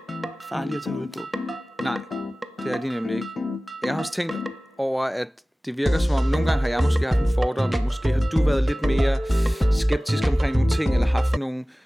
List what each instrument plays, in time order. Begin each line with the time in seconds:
0.08 tine electric piano E3 A3 C4 E4, high agogo
0.23 cross-stick, low woodblock
0.40 high agogo
0.54 tine electric piano E3 A3 C4 E4
0.71 high agogo
0.85 tine electric piano G3 A#3 C4 E4
1.18 high agogo
1.33 tine electric piano G3 A#3 C4 E4, cross-stick
1.49 high agogo, low woodblock
1.79 tine electric piano G3 A#3 C4 E4, cross-stick, high agogo
1.96 cross-stick
2.11 tine electric piano G3 A#3 C4 E4, high agogo
2.42 cross-stick
2.58 tine electric piano G3 A#3 C4 E4, high agogo
2.73 cross-stick, low woodblock
2.90 high agogo
3.04 tine electric piano G3 A#3 C4 E4
3.21 high agogo
3.36 tine electric piano G3 A#3 C4 E4
3.68 high agogo
3.83 tine electric piano G3 A#3 C4 E4, cross-stick
3.99 high agogo, low woodblock
4.29 tine electric piano G3 A#3 C4 E4, cross-stick, high agogo
4.46 cross-stick
5.86 analog synth bass A#1, tine electric piano F3 A#3 D4 F4, marimba C5, kick, crash, shaker
6.02 shaker
6.17 clean electric guitar A4 C5, high agogo, shaker
6.33 analog synth bass D2, tine electric piano F3 A#3 D4 F4, clean electric guitar A#4 D5, marimba A#4, cross-stick, shaker
6.48 clean electric guitar A#4 E5, kick, high agogo, low woodblock, shaker
6.64 marimba A#4, shaker
6.79 analog synth bass D2, tine electric piano F3 A#3 D4 F4, marimba A4, cross-stick, open hi-hat, high agogo, shaker
6.96 cross-stick, shaker
7.11 analog synth bass A#1, tine electric piano F3 A#3 D4 F4, marimba A#4, kick, high agogo, shaker
7.26 shaker
7.42 clean electric guitar A#4 D5, cross-stick
7.58 tine electric piano F3 A#3 D4 F4, mid tom, high agogo, shaker
7.73 clean electric guitar F4 A#4, kick, cross-stick, clap, low woodblock, shaker
7.89 high agogo, shaker
8.03 analog synth bass A1, tine electric piano E3 A3 C4 E4, clean electric guitar E4 A4, marimba C5, mid tom, shaker
8.21 high agogo, shaker
8.35 analog synth bass A1, tine electric piano E3 A3 C4 E4, marimba C5, kick, shaker
8.52 shaker
8.68 clean electric guitar A4 C5, high agogo, shaker
8.83 analog synth bass G1, tine electric piano E3 A3 C4 E4, marimba A4, clean electric guitar A#4 D5, cross-stick, shaker
8.98 clean electric guitar C5 E5, kick, high agogo, low woodblock, shaker
9.14 marimba A4, shaker
9.29 analog synth bass A1, tine electric piano E3 A3 C4 E4, marimba G4, open hi-hat, high agogo, shaker
9.46 cross-stick, shaker
9.60 analog synth bass A1, tine electric piano E3 A3 C4 E4, marimba A4, kick, high agogo, shaker
9.76 shaker
9.92 clean electric guitar A#4 D5, cross-stick
10.08 tine electric piano E3 A3 C4 E4, mid tom, high agogo, shaker
10.23 analog synth bass C2, marimba A4, kick, cross-stick, clap, low woodblock, shaker
10.39 clean electric guitar A4 C5, high agogo, shaker
10.54 analog synth bass C2, tine electric piano E3 A3 C4 E4, mid tom, shaker
10.71 clean electric guitar F4 A4, high agogo, shaker
10.85 analog synth bass C2, tine electric piano G3 A#3 C4 E4, marimba C5, kick, shaker
11.02 shaker
11.17 clean electric guitar A4 C5, high agogo, shaker
11.33 analog synth bass E2, tine electric piano G3 A#3 C4 E4, clean electric guitar D5, cross-stick, shaker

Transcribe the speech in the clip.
farlige at tage hul på. nej, det er de nemlig ikke. Jeg har også tænkt over, at det virker som om, nogle gange har jeg måske haft en fordom, måske har du været lidt mere skeptisk omkring nogle ting, eller haft nogle